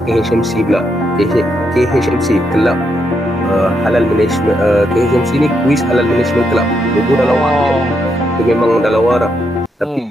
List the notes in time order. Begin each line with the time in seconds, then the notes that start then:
Already playing: C3 F3
0.10 F2 A#3 C4 F4 F5
0.41 F4
0.56 F4
0.70 D4 F4 A#4
0.85 C5
1.00 C4 F5
1.31 D4 D#4 F4
1.46 F4
1.61 A#4
1.76 C5
1.91 C4 D4 F5
2.21 F4
2.35 F4
2.50 C4 A#4
2.65 C5
2.80 F5
3.11 A#3 D4 F4
3.26 F4
3.41 C4 A#4
3.56 C5
3.70 D4 F5
4.01 F4
4.16 F4
4.30 C4 A#4
4.46 C5
4.61 F5
4.90 A#3 C4 F4
5.05 F4
5.20 A#4
5.35 C5
5.50 C4 D4 F5
5.80 A#3 C4 F4
5.95 F4
6.10 D4 A#4
6.25 C5
6.40 F5
6.70 C4 F4
6.85 F4
7.00 A#4
7.15 C5
7.30 C4 F5
7.60 F4
7.75 F4
7.90 D4 A#4
8.05 C5
8.19 C4 F5
8.50 D4 F4
8.65 F4
8.80 A#4
8.95 C5
9.10 C4 F5
9.40 F4
9.55 F4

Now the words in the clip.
KHMC pula. KH, KHMC Club uh, Halal Management uh, KHMC ni Quiz Halal Management Club logo dah lawa oh. tu memang dah lawa lah tapi